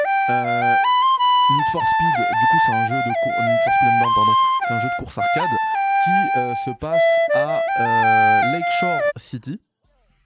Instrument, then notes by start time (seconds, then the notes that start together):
flute
0.05 G5
0.44 F5
0.62 G5
0.84 B5
1.02 C6
1.19 B5
1.59 A5
1.76 B5
1.80 A5
2.15 F5
2.33 A5
2.72 G5
2.90 F5
3.10 G5
3.15 E5
3.29 F5
3.47 E5
3.67 G5
4.04 C6
4.61 F5 G5
5.19 F5
5.40 A5 B5
5.75 G5
6.91 E5
7.29 D5
7.47 E5
7.68 G5
7.85 A5
8.03 G5
8.43 F5
8.61 F5
9.00 D5